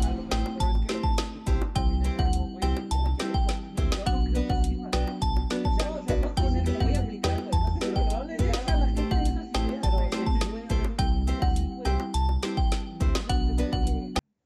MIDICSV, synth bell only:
0, 0, Header, 1, 2, 480
1, 0, Start_track
1, 0, Tempo, 576923
1, 1461, Time_signature, 4, 2, 24, 8
1, 11807, End_track
2, 0, Start_track
2, 0, Title_t, "Synth bell"
2, 0, Program_c, 0, 98
2, 260, Note_on_c, 0, 79, 83
2, 337, Note_off_c, 0, 79, 0
2, 500, Note_on_c, 0, 81, 95
2, 577, Note_off_c, 0, 81, 0
2, 861, Note_on_c, 0, 81, 74
2, 938, Note_off_c, 0, 81, 0
2, 1461, Note_on_c, 0, 79, 100
2, 1538, Note_off_c, 0, 79, 0
2, 1821, Note_on_c, 0, 78, 84
2, 1898, Note_off_c, 0, 78, 0
2, 2181, Note_on_c, 0, 79, 75
2, 2258, Note_off_c, 0, 79, 0
2, 2421, Note_on_c, 0, 81, 87
2, 2498, Note_off_c, 0, 81, 0
2, 2781, Note_on_c, 0, 79, 76
2, 2858, Note_off_c, 0, 79, 0
2, 3382, Note_on_c, 0, 78, 110
2, 3458, Note_off_c, 0, 78, 0
2, 3742, Note_on_c, 0, 78, 79
2, 3818, Note_off_c, 0, 78, 0
2, 4102, Note_on_c, 0, 79, 85
2, 4178, Note_off_c, 0, 79, 0
2, 4341, Note_on_c, 0, 81, 100
2, 4418, Note_off_c, 0, 81, 0
2, 4701, Note_on_c, 0, 81, 76
2, 4778, Note_off_c, 0, 81, 0
2, 5301, Note_on_c, 0, 79, 105
2, 5378, Note_off_c, 0, 79, 0
2, 5661, Note_on_c, 0, 78, 84
2, 5738, Note_off_c, 0, 78, 0
2, 6022, Note_on_c, 0, 79, 73
2, 6098, Note_off_c, 0, 79, 0
2, 6261, Note_on_c, 0, 81, 92
2, 6338, Note_off_c, 0, 81, 0
2, 6621, Note_on_c, 0, 79, 77
2, 6698, Note_off_c, 0, 79, 0
2, 7221, Note_on_c, 0, 79, 109
2, 7298, Note_off_c, 0, 79, 0
2, 7581, Note_on_c, 0, 78, 84
2, 7658, Note_off_c, 0, 78, 0
2, 7940, Note_on_c, 0, 79, 80
2, 8017, Note_off_c, 0, 79, 0
2, 8180, Note_on_c, 0, 81, 97
2, 8257, Note_off_c, 0, 81, 0
2, 8540, Note_on_c, 0, 81, 73
2, 8617, Note_off_c, 0, 81, 0
2, 9141, Note_on_c, 0, 79, 106
2, 9218, Note_off_c, 0, 79, 0
2, 9501, Note_on_c, 0, 78, 85
2, 9578, Note_off_c, 0, 78, 0
2, 9860, Note_on_c, 0, 79, 73
2, 9937, Note_off_c, 0, 79, 0
2, 10101, Note_on_c, 0, 81, 90
2, 10178, Note_off_c, 0, 81, 0
2, 10460, Note_on_c, 0, 79, 78
2, 10537, Note_off_c, 0, 79, 0
2, 11061, Note_on_c, 0, 78, 115
2, 11138, Note_off_c, 0, 78, 0
2, 11421, Note_on_c, 0, 78, 83
2, 11497, Note_off_c, 0, 78, 0
2, 11781, Note_on_c, 0, 79, 85
2, 11807, Note_off_c, 0, 79, 0
2, 11807, End_track
0, 0, End_of_file